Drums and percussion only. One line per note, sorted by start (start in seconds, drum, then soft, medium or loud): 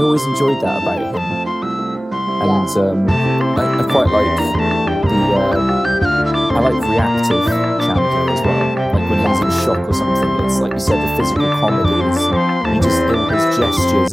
3.08 bodhran medium
3.25 bodhran soft
3.41 bodhran medium
3.57 bodhran medium
3.74 bodhran medium
3.90 bodhran medium
3.98 bodhran soft
4.06 bodhran medium
4.22 bodhran soft
4.38 bodhran medium
4.55 bodhran medium
4.71 bodhran medium
4.88 bodhran medium
4.96 bodhran soft
5.04 bodhran medium
5.20 bodhran soft
5.53 bodhran medium
5.69 bodhran medium
5.85 bodhran medium
5.94 bodhran soft
6.01 bodhran medium
6.18 bodhran soft
6.34 bodhran medium
6.50 bodhran medium
6.66 bodhran medium
6.83 bodhran medium
6.91 bodhran soft
6.99 bodhran medium
7.15 bodhran soft
7.31 bodhran medium
7.47 bodhran medium
7.64 bodhran medium
7.80 bodhran medium
7.88 bodhran soft
7.96 bodhran medium
8.12 bodhran soft
8.28 bodhran medium
8.44 bodhran medium
8.61 bodhran medium
8.77 bodhran medium
8.85 bodhran soft
8.93 bodhran medium
9.09 bodhran soft
9.26 bodhran medium
9.42 bodhran medium
9.58 bodhran medium
9.74 bodhran medium
9.82 bodhran soft
9.90 bodhran medium
10.06 bodhran soft
10.23 bodhran medium
10.39 bodhran medium
10.71 bodhran medium
10.80 bodhran soft
10.88 bodhran medium
11.20 bodhran medium
11.36 bodhran medium
11.52 bodhran medium
11.68 bodhran medium
11.84 bodhran medium
12.17 bodhran medium
12.33 bodhran medium
12.49 bodhran medium
12.65 bodhran medium
12.81 bodhran medium
13.14 bodhran medium
13.30 bodhran medium
13.62 bodhran medium
13.78 bodhran medium